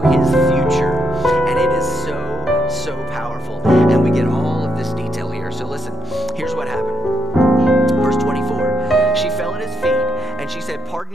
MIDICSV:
0, 0, Header, 1, 2, 480
1, 0, Start_track
1, 0, Tempo, 910470
1, 21, Time_signature, 4, 2, 24, 8
1, 2901, Tempo, 925926
1, 5750, End_track
2, 0, Start_track
2, 0, Title_t, "Upright piano"
2, 0, Program_c, 0, 0
2, 0, Control_c, 0, 64, 127
2, 15, Note_on_c, 0, 38, 58
2, 20, Note_on_c, 0, 48, 54
2, 25, Note_on_c, 0, 53, 50
2, 25, Note_on_c, 0, 64, 63
2, 29, Control_c, 0, 64, 0
2, 123, Control_c, 0, 64, 127
2, 174, Note_on_c, 0, 72, 76
2, 331, Note_off_c, 0, 72, 0
2, 346, Note_on_c, 0, 69, 61
2, 640, Note_off_c, 0, 69, 0
2, 657, Note_on_c, 0, 71, 73
2, 812, Note_off_c, 0, 71, 0
2, 821, Note_on_c, 0, 72, 68
2, 1276, Note_off_c, 0, 72, 0
2, 1302, Note_on_c, 0, 74, 76
2, 1922, Note_on_c, 0, 45, 55
2, 1929, Note_on_c, 0, 52, 54
2, 1930, Note_off_c, 0, 38, 0
2, 1930, Note_on_c, 0, 55, 50
2, 1933, Note_off_c, 0, 48, 0
2, 1935, Note_off_c, 0, 53, 0
2, 1935, Note_off_c, 0, 64, 0
2, 1938, Note_on_c, 0, 59, 49
2, 1940, Control_c, 0, 64, 0
2, 1943, Note_on_c, 0, 61, 52
2, 1948, Note_on_c, 0, 66, 66
2, 2024, Note_off_c, 0, 74, 0
2, 2033, Control_c, 0, 64, 127
2, 3217, Note_on_c, 0, 73, 44
2, 3378, Note_on_c, 0, 71, 42
2, 3469, Note_off_c, 0, 73, 0
2, 3542, Note_on_c, 0, 69, 51
2, 3686, Note_off_c, 0, 71, 0
2, 3699, Note_on_c, 0, 67, 52
2, 3793, Note_off_c, 0, 69, 0
2, 3853, Note_on_c, 0, 44, 57
2, 3859, Note_off_c, 0, 45, 0
2, 3860, Note_on_c, 0, 53, 49
2, 3861, Note_on_c, 0, 58, 48
2, 3862, Note_off_c, 0, 52, 0
2, 3863, Note_off_c, 0, 55, 0
2, 3867, Note_off_c, 0, 59, 0
2, 3867, Note_on_c, 0, 60, 64
2, 3869, Note_off_c, 0, 61, 0
2, 3871, Control_c, 0, 64, 0
2, 3872, Note_off_c, 0, 66, 0
2, 3952, Note_off_c, 0, 67, 0
2, 3967, Control_c, 0, 64, 127
2, 4022, Note_on_c, 0, 72, 71
2, 4180, Note_off_c, 0, 72, 0
2, 4182, Note_on_c, 0, 68, 52
2, 4484, Note_off_c, 0, 68, 0
2, 4499, Note_on_c, 0, 72, 60
2, 4658, Note_off_c, 0, 72, 0
2, 4665, Note_on_c, 0, 75, 90
2, 5124, Note_off_c, 0, 75, 0
2, 5142, Note_on_c, 0, 72, 73
2, 5750, Note_off_c, 0, 44, 0
2, 5750, Note_off_c, 0, 53, 0
2, 5750, Note_off_c, 0, 58, 0
2, 5750, Note_off_c, 0, 60, 0
2, 5750, Note_off_c, 0, 72, 0
2, 5750, End_track
0, 0, End_of_file